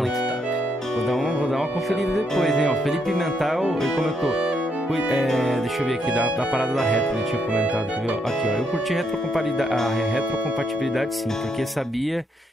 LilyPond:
<<
  \new Staff \with { instrumentName = "Viola" } { \time 4/4 \key b \dorian \tempo 4 = 80 fis''8 e''8 d''8 cis''8 d''4 e''8. d''16 | cis''8. a'16 b'16 cis''16 d''8 cis''16 a'16 b'8 a'8 gis'8 | gis''8 fis''8 e''8 d''8 e''16 gis''16 fis''16 d''16 e''8 d''8 | cis''2.~ cis''8 r8 | }
  \new Staff \with { instrumentName = "Recorder" } { \time 4/4 \key b \dorian b'8 gis'8 fis'8 e'8 fis'4 gis'8. fis'16 | e'8. cis'16 e'16 e'16 fis'8 e'16 cis'16 d'8 cis'8 b'8 | cis''8 a'8 gis'8 fis'8 gis'16 b'16 a'16 fis'16 gis'8 fis'8 | e'2.~ e'8 r8 | }
  \new Staff \with { instrumentName = "Bassoon" } { \time 4/4 \key b \dorian d'4 d'4 d'2 | b4 b2. | cis'8 r8 cis'4 cis'4 cis'4 | e'2.~ e'8 r8 | }
  \new Staff \with { instrumentName = "Harpsichord" } { \time 4/4 \key b \dorian r4 <b d' fis'>4 r4 <b d' fis'>4 | r4 <gis b e'>4 r4 <b e'>4 | r4 <cis gis e'>4 r4 <cis gis e'>4 | r4 <a cis' e'>4 r4 <a cis' e'>4 | }
  \new Staff \with { instrumentName = "Harpsichord" } { \clef bass \time 4/4 \key b \dorian b,2. d4 | e1 | e2.~ e8 r8 | a,2. cis8 r8 | }
  \new Staff \with { instrumentName = "Bassoon" } { \clef bass \time 4/4 \key b \dorian b,2. d4 | e1 | e2.~ e8 r8 | a,2. cis8 r8 | }
>>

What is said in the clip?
muito top. Vou dar, um, vou dar uma conferida Então. depois, hein? Ó, Felipe Mental, ele comentou. É, deixa eu ver aqui, da, da parada da retro, ele tinha comentado. Ver? ó? Aqui, ó. Eu curti retrocompatibilidade, a retrocompatibilidade sim, porque sabia